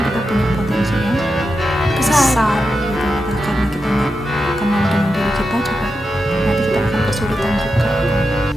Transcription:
0.02 0.22 B4 medium
0.25 0.53 B1 medium
0.25 0.53 B2 medium
0.25 0.53 A4 medium
0.70 0.97 A1 medium
0.70 0.97 A2 medium
0.70 1.46 E4 medium
0.70 0.89 C#5 medium
0.91 1.10 B4 medium
1.13 1.41 E2 medium
1.13 1.41 E3 medium
1.13 1.41 C#5 medium
1.56 1.84 D2 medium
1.56 1.85 D3 medium
1.56 2.33 F#4 medium
1.56 1.76 D5 medium
1.79 1.98 E5 medium
2.01 2.29 B1 medium
2.01 2.29 B2 medium
2.01 2.29 D5 medium
2.45 2.73 C2 medium
2.45 2.73 C3 medium
2.45 2.89 A4 medium
2.45 2.65 C5 medium
2.69 2.88 B4 medium
2.91 3.18 D2 medium
2.91 3.18 D3 medium
2.91 3.18 A4 medium
3.35 3.63 B1 medium
3.35 3.63 B2 medium
3.35 3.63 G4 medium
3.80 4.07 C2 medium
3.80 4.07 C3 medium
3.80 4.07 A4 medium
4.24 4.52 D2 medium
4.24 4.51 D3 medium
4.24 4.52 F#4 medium
4.24 5.01 B4 medium
4.68 4.96 E2 medium
4.68 4.96 E3 medium
4.68 4.96 G4 medium
5.13 5.41 D1 medium
5.13 5.41 D2 medium
5.13 5.89 F#4 medium
5.13 5.40 D5 medium
5.58 5.86 E1 medium
5.58 5.86 E2 medium
5.58 5.77 B4 medium
5.81 6.76 C#5 medium
6.01 6.21 F#1 medium
6.01 6.20 F#2 medium
6.01 6.78 A4 medium
6.23 6.51 G1 medium
6.23 6.52 G2 medium
6.68 6.88 A1 medium
6.68 6.88 A2 medium
6.91 7.10 G#1 medium
6.91 7.10 G#2 medium
6.91 7.18 B4 medium
6.91 7.18 D5 medium
7.13 7.33 F#1 medium
7.13 7.33 F#2 medium
7.36 7.64 E1 medium
7.36 7.63 E2 medium
7.36 8.53 C#5 medium
7.36 7.64 E5 medium
7.80 8.00 G#1 medium
7.80 8.00 G#2 medium
7.80 8.53 B4 medium
8.01 8.21 F#1 medium
8.01 8.21 F#2 medium
8.25 8.52 G#1 medium
8.25 8.53 G#2 medium

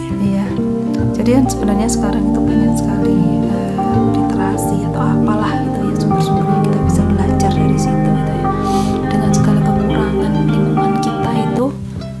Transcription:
0.58 11.59 D#3 medium
0.58 1.15 A#3 medium
0.58 5.20 A#3 medium
0.58 5.20 D4 medium
0.58 11.59 G4 medium
0.87 2.02 D4 soft
1.16 1.73 A#3 soft
1.45 3.78 G4 medium
1.74 2.31 A#3 medium
2.03 2.61 D4 soft
2.33 2.90 A#3 soft
2.62 3.19 D4 medium
2.91 3.48 A#3 medium
3.20 4.35 D4 soft
3.49 4.06 A#3 medium
3.78 5.84 G4 medium
4.07 4.64 A#3 medium
4.36 4.93 D4 soft
4.65 5.29 A#3 medium
4.94 5.29 D4 medium
5.23 7.56 D#3 medium
5.23 9.86 G#3 medium
5.23 9.86 C4 medium
5.53 6.67 C4 medium
5.81 6.39 G#3 soft
6.11 8.44 G4 medium
6.40 6.97 G#3 medium
6.69 7.27 C4 medium
6.98 8.14 G#3 medium
7.28 7.85 C4 medium
7.57 9.90 D#3 medium
7.86 9.02 C4 medium
8.15 8.72 G#3 soft
8.44 10.77 G4 medium
8.74 9.31 G#3 medium
9.03 9.60 C4 soft
9.32 9.96 G#3 soft
9.61 9.96 C4 soft
9.90 11.59 D#3 medium
9.90 11.59 A#3 medium
9.90 11.59 D4 medium
10.19 11.34 D4 medium
10.48 11.06 A#3 soft
10.77 11.59 G4 medium
11.07 11.59 A#3 medium
11.35 11.59 D4 medium

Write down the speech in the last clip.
ya. Iya. Jadi kan sebenarnya sekarang itu banyak sekali eh, literasi atau apalah gitu ya sumber-sumber yang kita bisa belajar dari situ gitu ya. Dengan segala kekurangan lingkungan kita itu